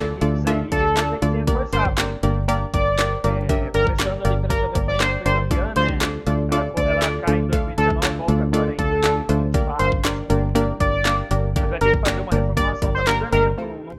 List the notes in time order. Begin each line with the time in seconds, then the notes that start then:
Already playing: D2 A3 D4 F4 A4 D5, downlifter
0.21 D2 A3 D4 F4 A4 D5, closed hi-hat
0.47 A3 D4 F4 A4 E5, closed hi-hat
0.72 D2 A3 D4 F4 A4 D5, kick, closed hi-hat
0.97 A3 D4 F4 A4 D5, snare, clap, closed hi-hat
1.22 D2 A3 D4 F4 A4 D5, closed hi-hat
1.47 A#3 D4 G4 A#4 D5, kick, closed hi-hat
1.73 G1 A#3 D4 G4 A#4 C5 D5, closed hi-hat
1.85 kick
1.98 A#3 D4 G4 A#4 D5, snare, clap, closed hi-hat
2.23 G1 A#3 D4 G4 A#4 D5, closed hi-hat
2.48 A#3 D4 G4 A#4 D5, closed hi-hat
2.74 G1 A#3 D4 G4 A#4 D5, kick, closed hi-hat
2.99 A#3 D4 G4 A#4 D5, snare, clap, closed hi-hat
3.24 G1 A#3 D4 G4 A#4 D5, closed hi-hat
3.49 A#3 D4 G4 A#4 E5, kick, closed hi-hat
3.74 G1 A#3 D4 G4 A#4 D5, closed hi-hat
3.87 kick
3.99 A#3 D4 G4 A#4 D5, snare, clap, closed hi-hat
4.25 G1 A#3 D4 G4 A#4 D5, closed hi-hat
4.50 A#3 D4 G4 A#4 D5, kick, closed hi-hat
4.75 G1 A#3 D4 G4 A#4 D5, kick, closed hi-hat
4.88 D5
5.00 A#3 D4 G4 A#4 C5 D5, snare, clap, closed hi-hat
5.25 G1 A#3 D4 G4 A#4 C5 D5, closed hi-hat
5.51 A3 D4 F4 A4 D5, kick, closed hi-hat
5.76 D2 A3 D4 F4 A4 C5 D5, closed hi-hat
5.89 kick
6.01 A3 D4 F4 A4 D5, snare, clap, closed hi-hat
6.27 D2 A3 D4 F4 A4 D5, closed hi-hat
6.52 A3 D4 F4 A4 D5, closed hi-hat
6.77 D2 A3 D4 F4 A4 D5, kick, closed hi-hat
7.02 A3 D4 F4 A4 D5, snare, clap, closed hi-hat
7.27 D2 A3 D4 F4 A4 D5, closed hi-hat
7.52 A3 D4 F4 A4 F5, kick, closed hi-hat
7.78 D2 A3 D4 F4 A4 D5, closed hi-hat
7.90 kick
8.03 A3 D4 F4 A4 D5, snare, clap, closed hi-hat
8.28 D2 A3 D4 F4 A4 D5, closed hi-hat
8.53 A3 D4 F4 A4 D5, closed hi-hat
8.78 D2 A3 D4 F4 A4 D5, kick, closed hi-hat
9.03 A3 D4 F4 A4 D5, snare, clap, closed hi-hat
9.29 D2 A3 D4 F4 A4 C5, closed hi-hat
9.54 A#3 D4 G4 A#4 D5, kick, closed hi-hat
9.79 G1 A#3 D4 G4 A#4 C5 F5, closed hi-hat
9.92 kick
10.04 A#3 D4 G4 A#4 D5, snare, clap, closed hi-hat
10.30 G1 A#3 D4 G4 A#4 D5, closed hi-hat
10.55 A#3 D4 G4 A#4 D5, closed hi-hat
10.80 G1 A#3 D4 G4 A#4 D5, kick, closed hi-hat
11.05 A#3 D4 G4 A#4 F5, snare, clap, closed hi-hat
11.31 G1 A#3 D4 G4 A#4 D5, closed hi-hat
11.56 A#3 D4 G4 A#4 D5, kick, closed hi-hat
11.81 G1 A#3 D4 G4 A#4 D5, closed hi-hat
11.94 kick
12.06 A#3 D4 G4 A#4 D5, snare, clap, closed hi-hat
12.32 G1 A#3 D4 G4 A#4 D5, closed hi-hat
12.57 A#3 D4 G4 A#4 D5, kick, closed hi-hat
12.82 G1 A#3 D4 G4 A#4 D5, kick, closed hi-hat
12.95 C5
13.07 A#3 D4 G4 A#4 D5, snare, clap, closed hi-hat
13.32 G1 A#3 D4 G4 A#4 E5, closed hi-hat
13.57 A3 C4 F4 A4